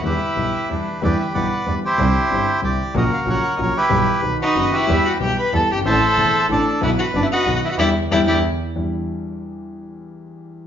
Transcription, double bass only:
\new Staff \with { instrumentName = "Double bass" } { \clef bass \time 3/4 \key e \minor \tempo 4 = 186 e,8 r8 b,,8 r8 e,8 r8 | e,8 r8 b,,8 r8 e,8 r8 | c,8 r8 g,,8 r8 c,8 r8 | ais,,8 r8 ais,,8 r8 ais,,8 r8 |
b,,8 r8 b,,8 r8 fis,,8 r8 | e,8 r8 b,,8 r8 e,8 g,,8 | a,,8 r8 e,,8 r8 a,,8 r8 | b,,8 r8 fis,,8 r8 b,,8 r8 |
e,8 r8 e,8 e,8 r4 | e,8 r2 r8 | r2. | }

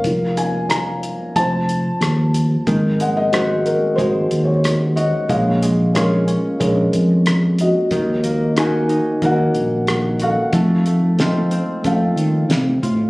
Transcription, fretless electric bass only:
\new Staff \with { instrumentName = "Fretless electric bass" } { \clef bass \time 4/4 \key aes \mixolydian \tempo 4 = 92 f,,2 f,,4 ees,4 | aes,,2 aes,,8 ees,4. | bes,,2 bes,,8 f,4. | ees,2 ees,8 bes,,4. |
f,2 f,8 ees8 c8 a,8 | }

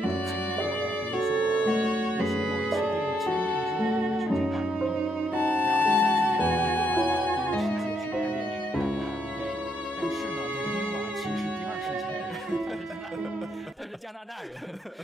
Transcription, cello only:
\new Staff \with { instrumentName = "Cello" } { \time 4/4 \key cis \minor \tempo 4 = 54 fis'8 gis'8 a'8 fis'8 gis'4 fis'4 | dis'4 fis'2 dis'8 fis'8 | e'4 gis'4 fis'4 e'4 | }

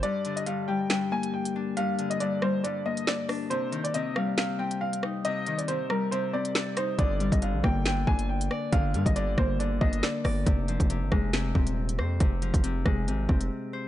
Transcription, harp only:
\new Staff \with { instrumentName = "Harp" } { \clef bass \time 4/4 \key g \phrygian \tempo 4 = 138 g,8 d8 g,8 g8 g,8 bes4 d'8 | g,8 d8 g,8 g8 g,8 bes4 d'8 | c8 ees8 c8 g8 c8 c'4 ees'8 | c8 ees8 c8 g8 c8 c'4 ees'8 |
d8 g8 d8 bes8 d8 d'4 d''8 | d8 g8 d8 bes8 d8 d'4 d''8 | c8 f8 c8 aes8 c8 c'4 c''8 | c8 f8 c8 aes8 c8 c'4 c''8 | }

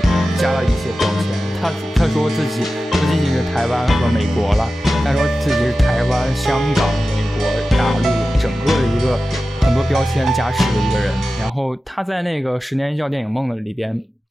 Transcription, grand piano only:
<<
  \new Staff \with { instrumentName = "Grand piano" } { \time 12/8 \key a \minor \tempo 4. = 63 d''8 c''2 r2. r8 | r2 <cis'' d''>8 d''8 d''4 gis'8 d''4 d''8~ | d''8 e''2 r8 e''8 g''8 <gis'' a''>2 | }
  \new Staff \with { instrumentName = "Grand piano" } { \clef bass \time 12/8 \key a \minor <ees g a>4. r1 r8 | <d gis b>8 r1 r4. | <g b c'>1. | }
>>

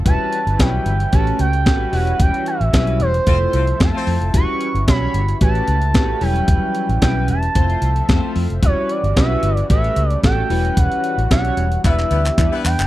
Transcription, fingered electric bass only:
\new Staff \with { instrumentName = "Fingered electric bass" } { \clef bass \time 4/4 \key e \dorian \tempo 4 = 112 e,,16 r8 g,,16 b,,8 g,,8 a,,8 cis,8 a,,8 e,,8 | e,,16 r8 a,,16 b,,8 e,,8 f,,8 c,8 f,16 r16 f,16 f,,16 | e,,16 r8 g,,16 b,,8 g,,8 a,,8 cis,8 a,,8 e,,8 | e,,16 r8 a,,16 b,,8 e,,8 f,,8 c,8 f,16 r16 f,16 f,,16 |
e,,16 r8 g,,16 b,,8 g,,8 a,,8 cis,8 a,,8 e,,8 | e,,16 r8 a,,16 b,,8 e,,8 e,,8 d,8 e,16 r16 e,16 fis,,16 | }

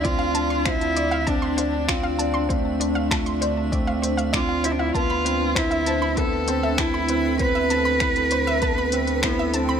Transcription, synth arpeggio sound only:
\new Staff \with { instrumentName = "Synth arpeggio sound" } { \time 4/4 \key d \dorian \tempo 4 = 98 d''16 f''16 a''16 c'''16 c''16 r16 d''16 f''16 a''16 c'''16 c''16 r16 d''16 f''16 a''16 c'''16 | c''16 r16 d''16 f''16 a''16 c'''16 c''16 r16 d''16 f''16 c''16 f''16 d''16 f''16 c''16 f''16 | a''16 b''16 b'16 r16 c''16 e''16 a''16 b''16 b'16 r16 c''16 e''16 a''16 b''16 b'16 r16 | c''16 e''16 a''16 b''16 b'16 r16 c''16 e''16 a''16 b''16 b'16 r16 c''16 e''16 a''16 b''16 | }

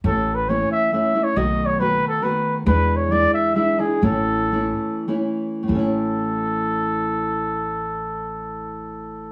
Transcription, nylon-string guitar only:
\new Staff \with { instrumentName = "Nylon-string guitar" } { \time 3/4 \key a \major \tempo 4 = 124 <a, e a cis' e'>4 <e a cis' e'>4 <e a cis' e'>8 <a cis' e'>8 | <b, dis a b fis'>4 <dis a b fis'>4 <dis a b fis'>4 | <e, b, e gis d' e'>4 <e gis d' e'>4 <e gis d' e'>8 <e gis d' e'>8 | <a, e a cis' e'>4 <e a cis' e'>4 <e a cis' e'>4 |
<a, e a cis' e'>2.~ | <a, e a cis' e'>2. | }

